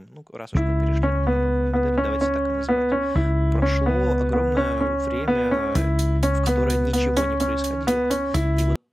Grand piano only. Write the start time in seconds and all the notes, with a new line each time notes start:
0.57 E4
1.03 C#4
1.27 B3
1.73 B3
1.97 C#4
2.21 C#4
2.68 B3
2.92 C#4
3.16 E4
3.62 C#4
3.86 B3
4.33 B3
4.57 C#4
4.80 C#4
5.28 B3
5.51 C#4
5.75 E4
6.23 C#4
6.47 B3
6.93 B3
7.17 C#4
7.40 C#4
7.87 B3
8.10 C#4
8.34 E4